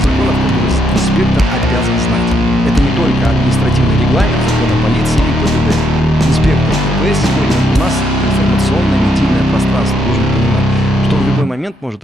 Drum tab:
CC |----------------|----------------|x---------------|
SD |----o-----------|---o---oo-o-o-oo|----------------|
T1 |----------------|o---------------|----------------|
T2 |--o---------o---|----o-----------|----------------|
FT |o--o---o--o---o-|----------------|----------------|
BD |o-----o-----o---|--o---o----o----|o---------------|